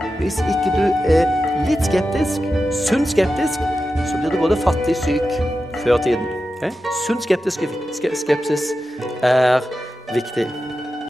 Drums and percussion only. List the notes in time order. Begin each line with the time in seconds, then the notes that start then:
0.01 bombo rim
0.19 bombo low
0.37 bombo low
0.73 bombo low
1.08 bombo low
1.44 bombo rim
1.62 bombo low
1.79 bombo low
2.15 bombo low
2.51 bombo low
2.88 bombo rim
3.05 bombo low
3.23 bombo low
3.59 bombo low
3.95 bombo low
4.31 bombo rim
4.49 bombo low
4.66 bombo low
5.03 bombo rim, bombo low
5.38 bombo low
5.74 bombo rim
5.92 bombo low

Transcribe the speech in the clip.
Hvis ikke du er litt skeptisk, sunn skeptisk, så blir du både fattig og syk før tiden. Okay? Sunn skeptisk skepsis er viktig.